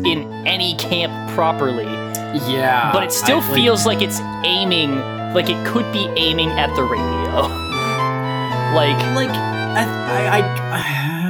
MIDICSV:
0, 0, Header, 1, 5, 480
1, 0, Start_track
1, 0, Tempo, 512383
1, 47, Time_signature, 6, 3, 24, 8
1, 7726, Tempo, 525394
1, 10080, End_track
2, 0, Start_track
2, 0, Title_t, "Violin"
2, 0, Program_c, 0, 40
2, 37, Note_on_c, 0, 83, 92
2, 111, Note_off_c, 0, 83, 0
2, 290, Note_on_c, 0, 81, 70
2, 412, Note_off_c, 0, 81, 0
2, 423, Note_on_c, 0, 79, 72
2, 526, Note_off_c, 0, 79, 0
2, 531, Note_on_c, 0, 77, 75
2, 606, Note_off_c, 0, 77, 0
2, 779, Note_on_c, 0, 76, 78
2, 854, Note_off_c, 0, 76, 0
2, 1020, Note_on_c, 0, 81, 79
2, 1253, Note_off_c, 0, 81, 0
2, 1258, Note_on_c, 0, 79, 79
2, 1382, Note_on_c, 0, 77, 83
2, 1396, Note_off_c, 0, 79, 0
2, 1494, Note_on_c, 0, 76, 87
2, 1508, Note_off_c, 0, 77, 0
2, 1734, Note_off_c, 0, 76, 0
2, 1739, Note_on_c, 0, 74, 84
2, 1972, Note_off_c, 0, 74, 0
2, 1978, Note_on_c, 0, 77, 69
2, 2217, Note_on_c, 0, 76, 79
2, 2231, Note_off_c, 0, 77, 0
2, 2456, Note_off_c, 0, 76, 0
2, 2461, Note_on_c, 0, 74, 67
2, 2704, Note_on_c, 0, 72, 68
2, 2718, Note_off_c, 0, 74, 0
2, 2825, Note_off_c, 0, 72, 0
2, 2833, Note_on_c, 0, 71, 72
2, 2950, Note_on_c, 0, 83, 89
2, 2964, Note_off_c, 0, 71, 0
2, 3182, Note_on_c, 0, 81, 86
2, 3196, Note_off_c, 0, 83, 0
2, 3317, Note_on_c, 0, 80, 78
2, 3331, Note_off_c, 0, 81, 0
2, 3417, Note_off_c, 0, 80, 0
2, 3422, Note_on_c, 0, 77, 86
2, 3656, Note_on_c, 0, 76, 74
2, 3670, Note_off_c, 0, 77, 0
2, 3893, Note_on_c, 0, 81, 76
2, 3907, Note_off_c, 0, 76, 0
2, 4132, Note_on_c, 0, 80, 74
2, 4146, Note_off_c, 0, 81, 0
2, 4262, Note_on_c, 0, 77, 83
2, 4276, Note_off_c, 0, 80, 0
2, 4368, Note_on_c, 0, 76, 80
2, 4382, Note_off_c, 0, 77, 0
2, 4609, Note_on_c, 0, 74, 85
2, 4623, Note_off_c, 0, 76, 0
2, 4848, Note_on_c, 0, 77, 80
2, 4862, Note_off_c, 0, 74, 0
2, 5093, Note_on_c, 0, 76, 82
2, 5108, Note_off_c, 0, 77, 0
2, 5330, Note_off_c, 0, 76, 0
2, 5336, Note_on_c, 0, 74, 90
2, 5575, Note_on_c, 0, 72, 80
2, 5589, Note_off_c, 0, 74, 0
2, 5703, Note_on_c, 0, 71, 81
2, 5717, Note_off_c, 0, 72, 0
2, 5801, Note_off_c, 0, 71, 0
2, 5806, Note_on_c, 0, 83, 105
2, 5881, Note_off_c, 0, 83, 0
2, 6049, Note_on_c, 0, 81, 108
2, 6281, Note_off_c, 0, 81, 0
2, 6288, Note_on_c, 0, 84, 105
2, 6527, Note_on_c, 0, 83, 92
2, 6541, Note_off_c, 0, 84, 0
2, 6993, Note_on_c, 0, 88, 106
2, 7007, Note_off_c, 0, 83, 0
2, 7231, Note_on_c, 0, 86, 124
2, 7245, Note_off_c, 0, 88, 0
2, 7477, Note_off_c, 0, 86, 0
2, 7481, Note_on_c, 0, 84, 113
2, 7556, Note_off_c, 0, 84, 0
2, 7723, Note_on_c, 0, 83, 100
2, 7973, Note_on_c, 0, 81, 120
2, 7986, Note_off_c, 0, 83, 0
2, 8443, Note_on_c, 0, 79, 100
2, 8457, Note_off_c, 0, 81, 0
2, 8679, Note_on_c, 0, 81, 113
2, 8693, Note_off_c, 0, 79, 0
2, 8908, Note_off_c, 0, 81, 0
2, 8913, Note_on_c, 0, 79, 110
2, 9028, Note_off_c, 0, 79, 0
2, 9040, Note_on_c, 0, 78, 91
2, 9145, Note_off_c, 0, 78, 0
2, 9150, Note_on_c, 0, 76, 93
2, 9391, Note_on_c, 0, 75, 88
2, 9405, Note_off_c, 0, 76, 0
2, 9627, Note_off_c, 0, 75, 0
2, 9632, Note_on_c, 0, 78, 86
2, 9868, Note_off_c, 0, 78, 0
2, 9873, Note_on_c, 0, 75, 78
2, 10080, Note_off_c, 0, 75, 0
2, 10080, End_track
3, 0, Start_track
3, 0, Title_t, "Oboe"
3, 0, Program_c, 1, 68
3, 784, Note_on_c, 1, 69, 62
3, 2227, Note_on_c, 1, 71, 67
3, 2241, Note_off_c, 1, 69, 0
3, 2942, Note_off_c, 1, 71, 0
3, 2948, Note_on_c, 1, 68, 68
3, 3659, Note_on_c, 1, 71, 64
3, 3673, Note_off_c, 1, 68, 0
3, 4380, Note_on_c, 1, 69, 68
3, 4394, Note_off_c, 1, 71, 0
3, 5089, Note_off_c, 1, 69, 0
3, 5094, Note_on_c, 1, 72, 74
3, 5795, Note_off_c, 1, 72, 0
3, 5811, Note_on_c, 1, 71, 76
3, 6510, Note_off_c, 1, 71, 0
3, 6527, Note_on_c, 1, 67, 75
3, 6981, Note_off_c, 1, 67, 0
3, 7237, Note_on_c, 1, 69, 83
3, 7922, Note_off_c, 1, 69, 0
3, 7961, Note_on_c, 1, 69, 77
3, 8666, Note_on_c, 1, 66, 89
3, 8680, Note_off_c, 1, 69, 0
3, 10080, Note_off_c, 1, 66, 0
3, 10080, End_track
4, 0, Start_track
4, 0, Title_t, "Harpsichord"
4, 0, Program_c, 2, 6
4, 49, Note_on_c, 2, 45, 50
4, 787, Note_on_c, 2, 60, 40
4, 790, Note_on_c, 2, 69, 42
4, 1305, Note_off_c, 2, 60, 0
4, 1307, Note_off_c, 2, 69, 0
4, 2225, Note_on_c, 2, 59, 43
4, 2225, Note_on_c, 2, 65, 42
4, 2230, Note_on_c, 2, 71, 45
4, 2744, Note_off_c, 2, 59, 0
4, 2744, Note_off_c, 2, 65, 0
4, 2748, Note_off_c, 2, 71, 0
4, 2909, Note_off_c, 2, 45, 0
4, 2946, Note_on_c, 2, 44, 52
4, 3657, Note_on_c, 2, 59, 43
4, 3663, Note_on_c, 2, 64, 43
4, 3666, Note_on_c, 2, 71, 49
4, 4172, Note_off_c, 2, 59, 0
4, 4176, Note_off_c, 2, 64, 0
4, 4178, Note_off_c, 2, 71, 0
4, 4337, Note_off_c, 2, 44, 0
4, 4372, Note_on_c, 2, 45, 58
4, 5091, Note_on_c, 2, 57, 55
4, 5095, Note_on_c, 2, 64, 46
4, 5099, Note_on_c, 2, 72, 49
4, 5607, Note_off_c, 2, 57, 0
4, 5610, Note_off_c, 2, 64, 0
4, 5612, Note_off_c, 2, 72, 0
4, 5768, Note_off_c, 2, 45, 0
4, 5810, Note_on_c, 2, 39, 60
4, 5811, Note_on_c, 2, 57, 51
4, 5816, Note_on_c, 2, 66, 51
4, 5822, Note_on_c, 2, 71, 48
4, 6486, Note_off_c, 2, 39, 0
4, 6487, Note_off_c, 2, 57, 0
4, 6489, Note_off_c, 2, 66, 0
4, 6492, Note_off_c, 2, 71, 0
4, 6528, Note_on_c, 2, 40, 66
4, 6535, Note_on_c, 2, 64, 57
4, 6540, Note_on_c, 2, 71, 50
4, 7206, Note_off_c, 2, 40, 0
4, 7209, Note_off_c, 2, 64, 0
4, 7212, Note_off_c, 2, 71, 0
4, 7242, Note_on_c, 2, 48, 68
4, 7924, Note_off_c, 2, 48, 0
4, 7960, Note_on_c, 2, 47, 72
4, 7960, Note_on_c, 2, 57, 56
4, 7964, Note_on_c, 2, 64, 58
4, 7968, Note_on_c, 2, 72, 56
4, 8472, Note_off_c, 2, 57, 0
4, 8475, Note_off_c, 2, 64, 0
4, 8477, Note_off_c, 2, 72, 0
4, 8634, Note_off_c, 2, 47, 0
4, 8668, Note_on_c, 2, 57, 49
4, 8669, Note_on_c, 2, 45, 68
4, 8674, Note_on_c, 2, 64, 58
4, 8679, Note_on_c, 2, 72, 53
4, 9353, Note_off_c, 2, 45, 0
4, 9353, Note_off_c, 2, 57, 0
4, 9355, Note_off_c, 2, 64, 0
4, 9358, Note_off_c, 2, 72, 0
4, 9393, Note_on_c, 2, 57, 52
4, 9394, Note_on_c, 2, 47, 66
4, 9397, Note_on_c, 2, 59, 52
4, 9402, Note_on_c, 2, 71, 49
4, 10080, Note_off_c, 2, 47, 0
4, 10080, Note_off_c, 2, 57, 0
4, 10080, Note_off_c, 2, 59, 0
4, 10080, Note_off_c, 2, 71, 0
4, 10080, End_track
5, 0, Start_track
5, 0, Title_t, "Cello"
5, 0, Program_c, 3, 42
5, 47, Note_on_c, 3, 45, 54
5, 2946, Note_on_c, 3, 44, 59
5, 2960, Note_off_c, 3, 45, 0
5, 4368, Note_off_c, 3, 44, 0
5, 4373, Note_on_c, 3, 45, 65
5, 5778, Note_off_c, 3, 45, 0
5, 5807, Note_on_c, 3, 39, 70
5, 6485, Note_off_c, 3, 39, 0
5, 6522, Note_on_c, 3, 40, 82
5, 7226, Note_off_c, 3, 40, 0
5, 7237, Note_on_c, 3, 48, 78
5, 7944, Note_off_c, 3, 48, 0
5, 7963, Note_on_c, 3, 47, 83
5, 8658, Note_off_c, 3, 47, 0
5, 8670, Note_on_c, 3, 45, 75
5, 9376, Note_off_c, 3, 45, 0
5, 9388, Note_on_c, 3, 47, 79
5, 10080, Note_off_c, 3, 47, 0
5, 10080, End_track
0, 0, End_of_file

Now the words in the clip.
in any camp properly. Yeah, but it still I- like- feels like it's aiming like it could be aiming at the radio. Like like I, I, I